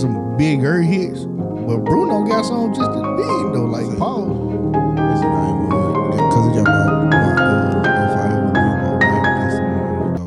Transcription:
felt piano
Already playing: F2 G#4 G#5
0.00 C4
0.15 A#3
0.34 C4
0.51 G#3
0.67 A#3
0.86 G#3
1.03 C3
1.20 F3
1.38 G#1 G#2
1.50 D#4
1.62 C4
1.75 G#3
1.86 G3 A#4 A#5
1.98 G#3
2.09 D#4 G#4 G#5
2.22 C4
2.31 G#3 C5 C6
2.45 G3
2.57 C4
2.71 G#3
2.80 G#1 G#2 D#5 D#6
2.93 D#4
3.04 C4 C#5 C#6
3.17 G#3
3.29 G3 C5 C6
3.43 G#3
3.54 D#4
3.67 C4
3.80 G#3
3.91 G3
4.04 C4
4.16 G#3
4.27 D#1 D#2
4.41 D#4
4.52 G#3
4.64 D#3
4.74 C#3 G#4 G#5
4.86 D#3
4.97 D#4 G4 G5
5.11 G#3
5.22 D#3 A#4 A#5
5.36 C#3
5.48 G#3
5.61 D#3
5.71 D#1 D#2 C#5 C#6
5.86 D#4
5.95 G#3 C5 C6
6.08 D#3
6.18 C#3 A#4 A#5
6.32 D#3
6.42 D#4
6.56 G#3
6.66 D#3 F5 F6
6.78 C#3
6.88 G#3 D#5 D#6
7.03 D#3
7.12 F1 F2 G#5 G#6
7.26 F4
7.37 C4 F5 F6
7.50 G#3
7.62 G3
7.74 G#3
7.84 F4 G5 G6
7.96 C4
8.09 G#3
8.21 G3
8.31 C4
8.43 G#3
8.55 F1 F2 G#5 G#6
8.66 F4
8.80 C4
8.91 G#3
9.01 G3 A#5 A#6
9.15 G#3
9.24 F4 G#5 G#6
9.38 C4
9.52 G#3
9.66 G3
9.78 C4
9.89 G#3
10.00 F1 F2

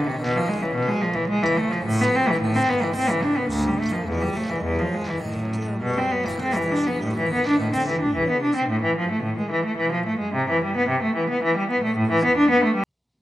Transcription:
cello
0.07 C3
0.21 B2
0.36 F3
0.48 G#3
0.62 E3
0.75 B2
0.88 G#3
1.02 F3
1.15 E3
1.28 G#3
1.43 E3
1.57 A3
1.71 F3
1.85 A2
2.01 B3
2.15 C4
2.29 E3
2.42 A2
2.56 C4
2.69 B3
2.83 E3
2.96 C4
3.10 E3
3.23 D4
3.37 B3
3.51 D2
3.68 G3
3.80 A3
3.93 F3
4.07 E2
4.22 G3
4.36 A3
4.50 E3
4.64 E2
4.80 F3
4.94 G#3
5.10 E3
5.24 A2
5.83 B2
5.98 C4
6.12 B3
6.27 E3
6.41 C4
6.56 E3
6.71 D4
6.87 B3
7.03 A2
7.19 E3
7.34 B3
7.48 D4
7.61 A2
7.74 C4
7.88 E3
8.01 D4
8.16 E3
8.30 B3
8.43 D4
8.56 C4
8.69 A2
8.83 E3
8.98 F3
9.11 A3
9.23 A2
9.38 G#3
9.51 E3
9.65 A3
9.77 E3
9.92 F3
10.06 A3
10.19 G#3
10.34 C3
10.50 E3
10.64 G3
10.77 B3
10.89 C3
11.03 A3
11.16 E3
11.30 B3
11.44 E3
11.57 G3
11.71 B3
11.84 A3
11.97 A2
12.11 E3
12.25 B3
12.37 D4
12.50 B3
12.64 A3
12.76 G3

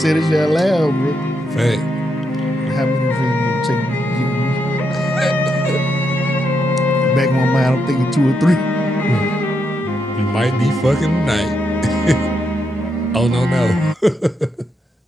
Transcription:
cello
Already playing: G#2 D#3 C4 G4
0.65 C3 D#3 G#3 F4
1.47 D#3 G#3 D#4
2.27 D#3 G#3 C4
2.69 C5
3.08 C#3 F3 G#3 A#4
3.92 G#4
4.80 D#5
5.65 A#3 C#5
6.45 C5
7.31 A#4
7.74 F4
8.16 D#3 G3 D#4
9.00 G#4
9.43 G4
9.87 G#2 G#3 C4 F4
10.84 D#2 D#4
11.83 C4
12.31 G#3
12.81 G3 A#3
13.30 F3 C4
13.77 G#2 D#3 D#4 C5

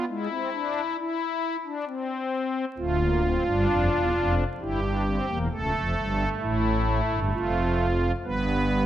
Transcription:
pipe organ
0.08 G#3 E4
0.30 C4
0.53 D4
0.98 E4
1.65 D4
1.86 C4
2.77 D1 D2 A3 F4
3.00 A#3
3.24 C4
3.46 G1 G2 D4
3.68 F1 F2
3.91 E1 E2
4.15 F1 F2
4.60 G1 G2 E4 G4
4.82 D4
5.06 C4
5.28 E1 E2 A#3
5.51 C#1 C#2 A3 A4
5.74 F1 F2
5.97 G1 G2
6.41 A1 A2 E4
7.11 G1 G2
7.33 F1 F2 F4
8.23 G1 G2 B3 B4

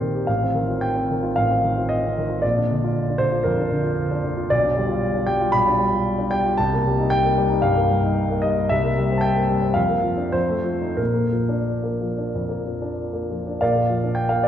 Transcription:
grand piano
Already playing: A#1 D#3 C4 G4 A#4 C5 D5
0.02 D#3
0.15 G4
0.27 A1 F5
0.43 C4
0.55 D#3
0.68 F4
0.81 G5
0.96 C4
1.11 D#3
1.23 F4
1.36 A1 F5
1.51 C4
1.64 D#3
1.77 F4
1.89 D#5
2.03 C4
2.18 D#3
2.30 F4
2.42 A#1 D5
2.57 D4
2.71 D3
2.84 F4
3.08 D4
3.18 D3 C5
3.32 F4
3.44 F2 A#4
3.58 D4
3.72 D3
3.84 F4
4.11 D4
4.24 D3
4.37 F4
4.50 B1 D5
4.64 D4
4.77 G3
4.89 F4
5.15 D4
5.27 G3 G5
5.41 F4
5.52 B1 B5
5.68 D4
5.79 G3
5.93 F4
6.18 D4
6.31 G3 G5
6.46 F4
6.58 C2 A5
6.73 A#3
6.87 G3
6.99 D#4
7.10 G5
7.24 A#3
7.38 G3
7.50 D#4
7.62 G2 F5
7.76 A#3
7.90 G3
8.04 D#4
8.30 A#3
8.42 G3 D#5
8.57 D#4
8.69 C2 E5
8.84 A#3
8.98 G3
9.11 C4
9.18 G5 A5
9.36 A#3
9.50 G3
9.62 C4
9.74 F2 F5
9.89 A#3
10.03 F3
10.17 D4
10.32 F2 C5
10.49 A3
10.64 F3
10.81 D#4
10.97 A#1 A#4
11.14 A#3
11.32 F3
11.49 D4
11.83 A#3
12.02 F3
12.18 D4
12.35 F2
12.49 A#3
12.66 F3
12.82 D4
13.13 A#3
13.31 F3
13.47 D4
13.61 A#1 A#4 D5 F5
13.76 A#3
13.90 F3
14.04 D4
14.15 G5
14.29 A#3 F5
14.44 D5

